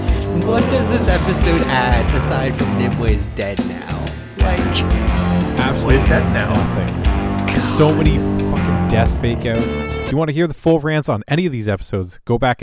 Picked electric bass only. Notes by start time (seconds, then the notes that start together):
Already playing: G1
0.57 F1
1.07 D1
1.42 C2
1.92 F1
2.08 D1
2.41 D1
2.58 G1
2.91 D1
3.90 D1
4.41 D1
4.57 F1
4.90 A1
5.07 F1
5.40 D1
5.90 G1
6.06 F1
6.39 F1
6.56 A#1
6.90 F1
7.06 G1
8.55 F1
9.06 D1
9.55 D2
9.89 D1
10.05 D1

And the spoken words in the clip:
what does this episode add aside from Nimueh's dead now? Like, Absolutely dead now. nothing. God. So many God. Fucking death fake outs. If you want to hear the full rants on any of these episodes, go back